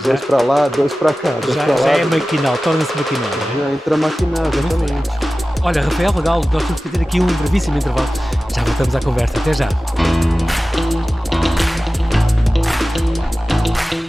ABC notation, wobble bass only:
X:1
M:4/4
L:1/8
Q:1/4=174
K:Gdor
V:1 name="Wobble bass" clef=bass
z8 | z8 | z8 | A,,,2 A,,,2 A,,,4- |
A,,, A,,,3 A,,,3 z | A,,,2 A,,,2 A,,,4- | A,,, A,,,3 A,,,2 G,,,2 | A,,,2 A,,,2 A,,,4- |
A,,, A,,,3 A,,,3 z | A,,,2 A,,,2 A,,,4 |]